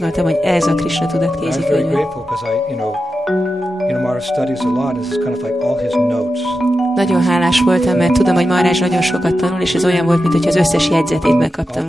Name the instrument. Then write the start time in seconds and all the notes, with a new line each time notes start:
marimba
Already playing: B2 G#4 F#5
0.14 C#5
0.30 D5
0.47 B4
0.62 E3 D4
0.81 D6
0.96 F#5
1.13 C#5
1.28 C#6
1.62 C#5 D5
1.95 G#5 C#6
2.28 B5
2.46 C#5
2.79 F#5
2.94 G#5
3.13 D5
3.27 F#3 F#4
3.45 F#6
3.62 G#5
3.80 D5
3.95 F#6
4.28 D5 F#5
4.60 B3 B5
5.11 G#4
5.45 C#5
5.61 D5
5.79 B4
5.93 B3 D5
6.45 B5
6.61 B3
6.79 F#5
7.11 B3
7.43 B5
7.58 B3
7.76 B4
7.92 D5
8.10 B3
8.25 F#5
8.58 F#3 F#4 G#5
8.92 F#5
9.10 F#6
9.26 F#4
9.43 C#6
9.77 F#4
9.91 E3
10.10 D6
10.26 D4
10.43 D5
10.59 G#5
10.76 D4
10.92 B5
11.24 B2 B3 D5